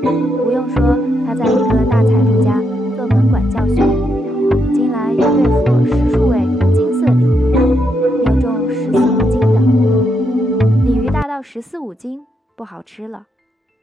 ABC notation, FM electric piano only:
X:1
M:4/4
L:1/8
Q:"Swing 16ths" 1/4=64
K:Ador
V:1 name="FM electric piano"
[E,CDB]3 [G,B,CA]4- [G,B,CA] | [E,B,DG]3 [F,B,DA]4- [F,B,DA] | [E,CDB]3 [G,B,CA]4- [G,B,CA] |]